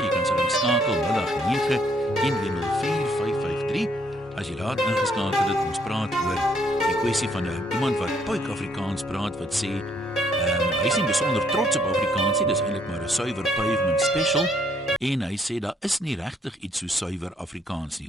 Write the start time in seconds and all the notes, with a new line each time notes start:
Already playing: C#2 G#2 C#3 C#5
0.11 C5
0.21 C#3
0.38 C5
0.53 D5
0.68 C#5
0.81 C#3 A4
0.92 G#4
1.03 G4
1.14 A4
1.27 G#4
1.39 G4
1.45 C#2
1.54 G#4
2.08 G#2
2.16 A4
2.62 G4
2.69 C#3
2.83 G#4
3.32 C#3
3.95 C#2
4.57 G#2
4.78 C5
4.97 A4
5.19 C#3
5.33 G4
5.79 C#3
6.12 F4
6.36 C#2 G4
6.55 G#4
6.80 A4
7.04 G#2
7.65 C#3
7.71 G#4
8.07 C#4
8.28 C#3
8.90 C#2
9.52 G#2
9.96 G#2
10.16 C#5
10.32 D5
10.47 C#5
10.58 C#3 C5
10.72 D5
10.83 C5
10.91 D5 F5
11.07 C#5
11.21 C#3 C5
11.49 D5
11.64 C#5
11.81 C#2
11.94 C5
12.18 D5
12.43 G#2
13.05 C#3
13.45 C#5
13.66 C#3
14.02 F5
14.18 D5
14.28 C#2
14.36 F5
14.88 G#2 C#5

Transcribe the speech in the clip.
Jy kan so lank skakel 089 1104553. As jy laat ingeskakel het, ons praat oor die kwessie van 'n uh, iemand wat puik Afrikaans praat wat sê Ehm um, hy is nie besonder trots op Afrikaans nie, dis eintlik maar 'n suiwer pavement special en hy sê daar is nie regtig iets so suiwer Afrikaans nie.